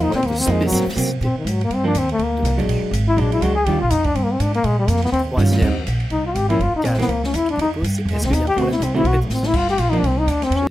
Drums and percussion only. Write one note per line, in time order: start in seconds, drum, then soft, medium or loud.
0.12 snare soft
0.12 ride soft
0.23 ride medium
0.31 snare soft
0.40 snare soft
0.47 hi-hat pedal medium
0.47 ride medium
0.62 ride soft
0.72 ride medium
0.81 snare soft
0.89 snare soft
0.98 hi-hat pedal soft
0.98 ride medium
1.22 ride medium
1.47 hi-hat pedal medium
1.47 ride medium
1.61 ride soft
1.71 ride medium
1.95 hi-hat pedal medium
1.95 ride medium
2.09 ride soft
2.19 ride medium
2.45 hi-hat pedal medium
2.45 ride medium
2.60 ride soft
2.69 ride medium
2.93 hi-hat pedal medium
2.93 ride medium
3.18 ride medium
3.32 ride soft
3.42 hi-hat pedal medium
3.42 ride medium
3.66 ride medium
3.90 hi-hat pedal medium
3.90 ride medium
4.04 kick medium
4.04 ride soft
4.15 ride medium
4.40 hi-hat pedal medium
4.40 ride medium
4.54 ride soft
4.64 ride medium
4.88 hi-hat pedal medium
4.88 ride medium
4.96 snare soft
5.02 snare soft
5.02 ride soft
5.13 ride medium
5.38 hi-hat pedal medium
5.52 snare medium
5.62 kick medium
5.62 crash medium
5.87 hi-hat pedal soft
5.87 ride medium
6.00 ride soft
6.10 ride medium
6.35 hi-hat pedal medium
6.35 ride medium
6.50 ride soft
6.61 ride medium
6.85 hi-hat pedal medium
6.85 ride medium
6.94 snare soft
6.99 snare soft
6.99 ride soft
7.09 ride medium
7.24 snare medium
7.34 hi-hat pedal medium
7.34 ride medium
7.49 ride soft
7.59 ride medium
7.84 hi-hat pedal soft
7.84 ride medium
7.98 ride soft
8.08 ride medium
8.22 snare soft
8.33 hi-hat pedal medium
8.33 ride medium
8.47 ride soft
8.58 ride medium
8.71 snare soft
8.82 hi-hat pedal medium
8.82 ride medium
9.05 ride medium
9.30 snare soft
9.30 hi-hat pedal medium
9.43 snare medium
9.54 kick medium
9.54 crash medium
9.68 snare soft
9.78 hi-hat pedal soft
9.78 ride medium
9.93 ride soft
10.04 ride medium
10.28 hi-hat pedal medium
10.28 ride medium
10.42 snare soft
10.42 ride soft
10.52 ride medium